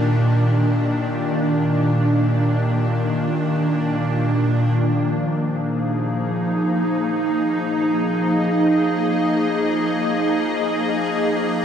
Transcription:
0.00 4.80 A#2 medium
0.00 4.80 D#3 medium
0.00 11.65 A#3 medium
0.00 4.80 D4 medium
0.00 4.80 G4 medium
0.00 4.79 D5 medium
4.79 11.65 F3 medium
5.08 11.65 G#4 loud
5.22 11.65 D#4 medium
6.95 11.65 D#5 medium

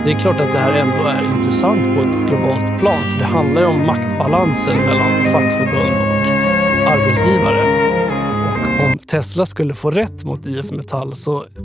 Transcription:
0.00 2.82 G#2 soft
0.00 2.80 C4 soft
0.00 1.34 G#4 soft
0.07 0.33 G#2 soft
0.32 0.58 C3 soft
0.57 0.84 D#3 soft
0.82 1.08 C3 soft
1.06 1.33 G#2 soft
1.31 1.57 D#2 soft
1.31 2.32 F4 soft
1.56 1.82 G#2 soft
1.80 2.07 C3 soft
2.06 2.31 D#3 soft
2.30 2.56 C3 soft
2.30 2.79 D#4 soft
2.55 2.79 G#2 soft
2.79 3.06 D#2 soft
2.79 4.29 G2 soft
2.79 4.29 A#3 soft
2.79 3.28 G4 soft
3.04 3.30 G2 soft
3.28 3.55 A#2 soft
3.28 3.80 F4 soft
3.53 3.79 D#3 soft
3.78 4.04 A#2 soft
3.78 4.29 D#4 soft
4.03 4.27 G2 soft
4.27 4.52 D#2 soft
4.27 5.74 G#2 soft
4.27 5.71 C4 soft
4.27 4.78 G#4 soft
4.51 4.76 G#2 soft
4.75 5.00 C3 soft
4.75 5.26 C5 medium
4.99 5.23 D#3 soft
5.22 5.48 C3 soft
5.22 5.70 D#5 medium
5.47 5.70 G#2 soft
5.70 8.55 C#2 soft
5.70 5.96 F2 soft
5.70 8.94 G#3 soft
5.70 7.18 C#5 medium
5.94 6.22 G#2 soft
6.20 6.47 C#3 soft
6.45 6.71 F3 soft
6.70 6.95 C#3 soft
6.93 7.19 G#2 soft
7.16 7.41 F2 soft
7.16 8.11 A#4 medium
7.40 7.64 G#2 soft
7.63 7.88 C#3 soft
7.86 8.11 F3 soft
8.10 8.33 C#3 soft
8.10 8.56 G#4 medium
8.32 8.55 G#2 soft
8.55 8.94 C2 soft
8.55 8.80 D#2 soft
8.55 8.94 C5 medium
8.79 8.94 G#2 soft

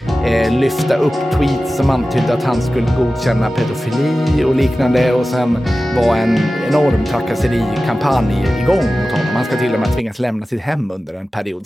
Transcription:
0.07 0.54 D#2 loud
0.07 1.05 D#3 medium
0.07 2.50 D#3 medium
0.07 2.50 F#3 medium
0.07 1.05 C#4 medium
0.07 2.51 C#4 medium
0.07 1.06 F4 medium
0.07 1.06 F#4 loud
0.07 2.50 F5 medium
0.07 kick loud
0.07 closed hi-hat medium
0.44 shaker medium
0.78 snare loud
0.78 closed hi-hat medium
1.11 1.93 D#3 medium
1.11 1.94 C#4 medium
1.11 1.94 F4 medium
1.11 1.95 F#4 loud
1.11 shaker medium
1.32 kick loud
1.48 closed hi-hat loud
1.68 muted upright bass stroke soft
1.82 2.12 A#1 loud
1.82 kick loud
1.82 closed hi-hat medium
1.82 shaker medium
2.01 2.48 D#3 medium
2.01 2.48 C#4 medium
2.01 2.49 F4 medium
2.01 2.50 F#4 medium
2.18 snare loud
2.18 closed hi-hat medium
2.51 3.12 B1 medium
2.51 2.84 B2 medium
2.51 5.63 B3 medium
2.51 2.84 B3 medium
2.51 5.63 D#4 medium
2.51 2.85 D#4 medium
2.51 5.63 A#4 medium
2.51 2.85 A#4 medium
2.51 shaker soft
2.86 3.84 B2 medium
2.86 3.84 B3 medium
2.86 3.85 D#4 medium
2.86 3.85 A#4 loud
2.86 kick loud
2.86 closed hi-hat medium
3.23 3.39 B1 loud
3.23 shaker medium
3.58 snare loud
3.58 closed hi-hat medium
3.91 4.73 B2 medium
3.91 4.73 B3 medium
3.91 4.74 D#4 medium
3.91 4.74 A#4 loud
3.91 snare soft
3.91 closed hi-hat medium
3.91 shaker medium
4.27 kick medium
4.27 closed hi-hat loud
4.61 kick loud
4.61 closed hi-hat medium
4.61 shaker medium
4.79 4.94 C#2 medium
4.79 5.44 B2 medium
4.79 5.44 B3 medium
4.79 5.44 D#4 medium
4.79 5.45 A#4 loud
4.97 snare loud
4.97 closed hi-hat medium
5.32 shaker soft
5.52 5.64 A#1 medium
5.65 6.12 D#2 loud
5.65 6.63 D#3 medium
5.65 8.08 D#3 medium
5.65 8.08 F#3 medium
5.65 6.64 F#3 loud
5.65 6.63 C#4 medium
5.65 8.08 C#4 medium
5.65 5.97 F#4 loud
5.65 8.08 F5 medium
5.65 6.64 F5 medium
5.65 kick loud
5.65 closed hi-hat medium
6.02 7.02 F4 medium
6.02 shaker medium
6.37 snare loud
6.37 closed hi-hat medium
6.70 7.52 D#3 medium
6.70 7.53 F#3 medium
6.70 7.52 C#4 medium
6.70 7.53 F4 medium
6.70 shaker medium
6.90 kick loud
7.06 closed hi-hat loud
7.26 muted upright bass stroke soft
7.40 7.70 A#1 loud
7.40 7.58 G#4 medium
7.40 kick loud
7.40 closed hi-hat medium
7.40 shaker medium
7.59 8.06 D#3 loud
7.59 8.07 C#4 medium
7.59 8.07 F4 medium
7.59 8.08 F#4 medium
7.76 snare loud
7.76 closed hi-hat medium
8.09 8.70 B1 loud
8.09 8.42 B2 medium
8.09 8.42 B3 medium
8.09 10.00 B3 medium
8.09 8.43 D#4 medium
8.09 10.00 D#4 medium
8.09 10.00 A#4 medium
8.09 8.43 A#4 medium
8.09 shaker soft
8.43 9.42 B2 medium
8.43 9.42 B3 medium
8.43 9.43 D#4 medium
8.43 8.76 A#4 medium
8.43 9.43 A#4 loud
8.43 kick loud
8.43 closed hi-hat medium
8.79 8.97 B1 medium
8.79 9.80 G#4 loud
8.79 shaker medium
9.16 snare loud
9.16 closed hi-hat medium
9.48 10.00 B2 loud
9.48 10.00 B3 medium
9.48 10.00 D#4 medium
9.48 10.00 A#4 loud
9.48 snare soft
9.48 shaker medium
9.85 kick loud
9.85 closed hi-hat loud

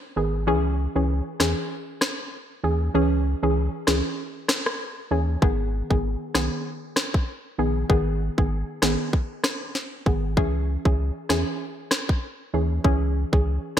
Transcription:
0.16 0.49 G#1 medium
0.16 0.45 D#3 medium
0.16 0.45 B3 medium
0.16 0.45 G#4 medium
0.47 0.88 C#2 medium
0.47 0.91 E3 medium
0.47 0.91 C#4 medium
0.47 0.92 G#4 loud
0.95 1.21 C#2 loud
0.95 1.10 E3 medium
0.95 1.10 C#4 medium
0.95 1.10 G#4 medium
1.40 1.55 E2 medium
1.40 1.58 E3 medium
1.40 1.58 C#4 medium
1.40 1.58 G#4 medium
1.40 cross-stick medium
1.40 snare loud
2.01 cross-stick medium
2.01 snare loud
2.63 2.90 D#2 loud
2.63 2.81 E3 medium
2.63 2.82 C#4 medium
2.63 2.82 G#4 medium
2.94 3.35 C#2 loud
2.94 3.39 E3 loud
2.94 3.39 C#4 medium
2.94 3.39 G#4 loud
3.43 3.69 C#2 medium
3.43 3.57 E3 medium
3.43 3.57 C#4 medium
3.43 3.57 G#4 medium
3.87 4.02 C#2 medium
3.87 4.05 E3 medium
3.87 4.05 C#4 medium
3.87 4.05 G#4 medium
3.87 cross-stick medium
3.87 snare loud
4.49 cross-stick medium
4.49 snare loud
4.66 cross-stick loud
5.11 5.37 D#2 medium
5.11 5.40 E3 medium
5.11 5.40 C#4 medium
5.11 5.40 G#4 medium
5.42 5.82 G#1 loud
5.42 5.86 D#3 medium
5.42 5.86 B3 medium
5.42 5.86 G#4 loud
5.42 kick loud
5.90 6.16 G#1 medium
5.90 6.05 D#3 medium
5.90 6.05 B3 medium
5.90 6.05 G#4 medium
5.90 kick medium
6.35 6.49 B1 medium
6.35 6.53 D#3 medium
6.35 6.53 B3 medium
6.35 6.53 G#4 medium
6.35 cross-stick medium
6.35 snare loud
6.96 cross-stick medium
6.96 snare loud
7.14 kick medium
7.58 7.84 A#1 loud
7.58 7.76 D#3 medium
7.58 7.77 B3 medium
7.58 7.77 G#4 medium
7.89 8.30 G#1 loud
7.89 8.34 D#3 loud
7.89 8.34 B3 medium
7.89 8.34 G#4 loud
7.89 kick loud
8.38 8.64 G#1 medium
8.38 8.52 D#3 medium
8.38 8.52 B3 medium
8.38 8.52 G#4 medium
8.38 kick medium
8.82 8.97 G#1 medium
8.82 9.00 D#3 medium
8.82 9.00 B3 medium
8.82 9.00 G#4 medium
8.82 cross-stick medium
8.82 snare loud
9.13 kick medium
9.44 cross-stick medium
9.44 snare loud
9.75 snare medium
10.06 10.39 G#1 medium
10.06 10.35 D#3 medium
10.06 10.35 B3 medium
10.06 10.35 G#4 medium
10.06 kick medium
10.37 10.77 C#2 medium
10.37 10.81 E3 loud
10.37 10.81 C#4 medium
10.37 10.81 G#4 loud
10.37 kick loud
10.85 11.11 C#2 loud
10.85 10.99 E3 medium
10.85 11.00 C#4 medium
10.85 11.00 G#4 medium
10.85 kick medium
11.29 11.44 E2 medium
11.29 11.48 E3 medium
11.29 11.48 C#4 medium
11.29 11.48 G#4 medium
11.29 cross-stick medium
11.29 snare loud
11.91 cross-stick medium
11.91 snare loud
12.09 kick medium
12.53 12.79 D#2 medium
12.53 12.71 E3 medium
12.53 12.71 C#4 medium
12.53 12.72 G#4 medium
12.84 13.25 C#2 loud
12.84 13.28 E3 loud
12.84 13.29 C#4 medium
12.84 13.29 G#4 loud
12.84 kick loud
13.32 13.59 C#2 loud
13.32 13.47 E3 medium
13.32 13.47 C#4 medium
13.32 13.47 G#4 medium
13.32 kick medium

